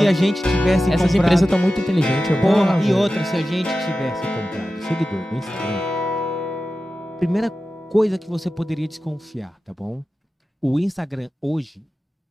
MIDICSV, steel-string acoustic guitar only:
0, 0, Header, 1, 2, 480
1, 0, Start_track
1, 0, Key_signature, 1, "minor"
1, 0, Tempo, 530504
1, 405, Time_signature, 3, 2, 24, 8
1, 2808, Tempo, 578592
1, 4248, Tempo, 652884
1, 9259, End_track
2, 0, Start_track
2, 0, Title_t, "Steel-string acoustic guitar"
2, 0, Program_c, 0, 25
2, 0, Note_on_c, 0, 54, 59
2, 0, Note_on_c, 0, 59, 61
2, 0, Note_on_c, 0, 62, 66
2, 0, Note_on_c, 0, 66, 58
2, 151, Note_off_c, 0, 66, 0
2, 162, Note_on_c, 0, 66, 45
2, 167, Note_off_c, 0, 54, 0
2, 167, Note_off_c, 0, 62, 0
2, 171, Note_off_c, 0, 59, 0
2, 178, Note_on_c, 0, 62, 40
2, 188, Note_on_c, 0, 59, 38
2, 388, Note_off_c, 0, 59, 0
2, 393, Note_on_c, 0, 47, 80
2, 395, Note_off_c, 0, 62, 0
2, 398, Note_on_c, 0, 54, 78
2, 399, Note_off_c, 0, 66, 0
2, 399, Note_on_c, 0, 59, 75
2, 406, Note_on_c, 0, 62, 85
2, 410, Note_on_c, 0, 66, 77
2, 864, Note_off_c, 0, 54, 0
2, 871, Note_off_c, 0, 59, 0
2, 875, Note_on_c, 0, 54, 54
2, 877, Note_off_c, 0, 47, 0
2, 878, Note_off_c, 0, 62, 0
2, 882, Note_on_c, 0, 59, 61
2, 885, Note_off_c, 0, 66, 0
2, 889, Note_on_c, 0, 62, 62
2, 902, Note_on_c, 0, 66, 65
2, 1109, Note_off_c, 0, 66, 0
2, 1118, Note_off_c, 0, 54, 0
2, 1120, Note_on_c, 0, 66, 42
2, 1121, Note_off_c, 0, 59, 0
2, 1125, Note_off_c, 0, 62, 0
2, 1134, Note_on_c, 0, 62, 39
2, 1145, Note_on_c, 0, 59, 35
2, 1347, Note_on_c, 0, 54, 62
2, 1349, Note_off_c, 0, 59, 0
2, 1360, Note_off_c, 0, 66, 0
2, 1360, Note_on_c, 0, 59, 61
2, 1362, Note_off_c, 0, 62, 0
2, 1372, Note_on_c, 0, 62, 64
2, 1373, Note_on_c, 0, 66, 69
2, 1579, Note_off_c, 0, 66, 0
2, 1589, Note_on_c, 0, 66, 46
2, 1593, Note_off_c, 0, 54, 0
2, 1598, Note_off_c, 0, 62, 0
2, 1599, Note_off_c, 0, 59, 0
2, 1608, Note_on_c, 0, 62, 43
2, 1614, Note_on_c, 0, 59, 38
2, 1819, Note_on_c, 0, 45, 69
2, 1827, Note_off_c, 0, 59, 0
2, 1828, Note_on_c, 0, 52, 79
2, 1830, Note_on_c, 0, 57, 71
2, 1833, Note_off_c, 0, 62, 0
2, 1834, Note_off_c, 0, 66, 0
2, 1837, Note_on_c, 0, 60, 78
2, 1841, Note_on_c, 0, 64, 81
2, 2300, Note_off_c, 0, 52, 0
2, 2304, Note_on_c, 0, 52, 55
2, 2306, Note_off_c, 0, 57, 0
2, 2310, Note_off_c, 0, 45, 0
2, 2310, Note_off_c, 0, 60, 0
2, 2317, Note_on_c, 0, 57, 54
2, 2321, Note_on_c, 0, 60, 55
2, 2324, Note_off_c, 0, 64, 0
2, 2327, Note_on_c, 0, 64, 58
2, 2532, Note_off_c, 0, 64, 0
2, 2543, Note_on_c, 0, 64, 41
2, 2548, Note_off_c, 0, 60, 0
2, 2555, Note_off_c, 0, 52, 0
2, 2559, Note_on_c, 0, 60, 40
2, 2561, Note_off_c, 0, 57, 0
2, 2571, Note_on_c, 0, 57, 38
2, 2791, Note_on_c, 0, 52, 54
2, 2795, Note_off_c, 0, 57, 0
2, 2799, Note_off_c, 0, 64, 0
2, 2802, Note_off_c, 0, 60, 0
2, 2805, Note_on_c, 0, 57, 53
2, 2812, Note_on_c, 0, 60, 57
2, 2822, Note_on_c, 0, 64, 63
2, 3013, Note_off_c, 0, 64, 0
2, 3023, Note_off_c, 0, 60, 0
2, 3023, Note_on_c, 0, 64, 39
2, 3029, Note_off_c, 0, 52, 0
2, 3033, Note_on_c, 0, 60, 41
2, 3036, Note_off_c, 0, 57, 0
2, 3049, Note_on_c, 0, 57, 34
2, 3250, Note_off_c, 0, 57, 0
2, 3251, Note_on_c, 0, 45, 63
2, 3254, Note_off_c, 0, 60, 0
2, 3259, Note_off_c, 0, 64, 0
2, 3259, Note_on_c, 0, 52, 66
2, 3260, Note_on_c, 0, 57, 66
2, 3264, Note_on_c, 0, 60, 73
2, 3269, Note_on_c, 0, 64, 70
2, 3722, Note_off_c, 0, 52, 0
2, 3730, Note_off_c, 0, 57, 0
2, 3732, Note_on_c, 0, 52, 49
2, 3737, Note_off_c, 0, 60, 0
2, 3738, Note_off_c, 0, 45, 0
2, 3740, Note_on_c, 0, 57, 52
2, 3745, Note_off_c, 0, 64, 0
2, 3747, Note_on_c, 0, 60, 50
2, 3755, Note_on_c, 0, 64, 51
2, 3970, Note_off_c, 0, 64, 0
2, 3977, Note_off_c, 0, 60, 0
2, 3980, Note_on_c, 0, 64, 39
2, 3987, Note_off_c, 0, 52, 0
2, 3987, Note_on_c, 0, 60, 35
2, 3991, Note_off_c, 0, 57, 0
2, 4000, Note_on_c, 0, 57, 31
2, 4228, Note_on_c, 0, 52, 48
2, 4229, Note_off_c, 0, 57, 0
2, 4238, Note_off_c, 0, 60, 0
2, 4239, Note_on_c, 0, 57, 52
2, 4240, Note_off_c, 0, 64, 0
2, 4248, Note_on_c, 0, 60, 51
2, 4250, Note_on_c, 0, 64, 58
2, 4676, Note_on_c, 0, 40, 50
2, 4706, Note_on_c, 0, 47, 55
2, 4707, Note_off_c, 0, 52, 0
2, 4711, Note_off_c, 0, 57, 0
2, 4715, Note_off_c, 0, 60, 0
2, 4716, Note_off_c, 0, 64, 0
2, 4732, Note_on_c, 0, 52, 58
2, 4758, Note_on_c, 0, 55, 62
2, 4779, Note_on_c, 0, 59, 63
2, 4804, Note_on_c, 0, 64, 62
2, 7489, Note_off_c, 0, 40, 0
2, 7520, Note_off_c, 0, 47, 0
2, 7546, Note_off_c, 0, 52, 0
2, 7571, Note_off_c, 0, 55, 0
2, 7593, Note_off_c, 0, 59, 0
2, 7617, Note_off_c, 0, 64, 0
2, 9259, End_track
0, 0, End_of_file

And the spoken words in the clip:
Se a gente tivesse Essas comprado... empresas estão muito inteligentes, irmão. Porra, Ah, e velho. outra, se a gente tivesse comprado seguidor no Instagram, primeira coisa que você poderia desconfiar, tá bom? O Instagram hoje,